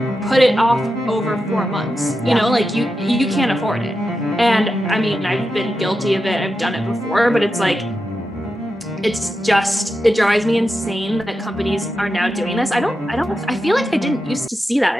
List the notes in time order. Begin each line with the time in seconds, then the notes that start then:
0.08 G3
0.20 G#3
0.33 D#3
0.46 G#3
0.57 A#3
0.71 C3
0.83 A#3
0.97 C4
1.08 G#3
1.20 D#3
1.34 G#3
1.46 G3
1.57 F3
1.70 D#3
1.82 C3
1.96 D3
2.09 C3
2.20 A#2
2.34 G3
2.47 G#3
2.61 F3
2.73 D3
2.85 F3
2.96 G3
3.08 G#3
3.22 G3
3.34 F3
3.46 D3
3.59 D#3
3.71 A#2
3.81 G3
3.95 G#3
4.08 F3
4.20 D3
4.32 F3
4.46 G3
4.57 G#3
4.71 G3
4.85 F3
4.98 D#3
5.11 D3
5.25 C3
5.39 A#3
5.51 C4
5.65 G#3
5.77 D#3
5.90 G#3
6.00 C3
6.14 G3
6.25 G#3
6.38 D#3
6.50 G#3
6.63 A#3
6.76 A#2
6.89 A#3
7.02 C4
7.16 G#3
7.28 D3
7.41 G#3
7.52 F3
7.66 D3
7.78 A#2
7.91 G#2
8.05 G2
8.19 F2
8.31 D#2
8.45 G#3
8.58 A#3
8.71 G3
8.83 D#3
8.97 G3
9.09 D#2
9.23 F3
9.35 G3
9.49 D#3
9.62 G3
9.76 G#3
9.90 D#2
10.04 G#3
10.15 A#3
10.30 G3
10.43 D#3
10.55 G3
10.69 D#2
10.83 F3
10.96 G3
11.09 D#3
11.24 G3
11.40 G#3
11.54 D#2
11.69 G#3
11.82 D#3
11.94 G3
12.09 G#3
12.21 A#3
12.32 G#3
12.46 F3
12.59 G3
12.72 F3
12.85 D#3
12.99 D3
13.11 D#2
13.26 G#3
13.37 D#3
13.50 G3
13.62 G#3
13.76 A#3
13.89 G3
14.01 F3
14.14 D#3
14.26 D3
14.39 C3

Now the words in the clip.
put it off over four months. You know, like you you can't afford it. And I mean, I've been guilty of it. I've done it before, but it's like it's just it drives me insane that companies are now doing this. I don't I don't I feel like I didn't used to see that.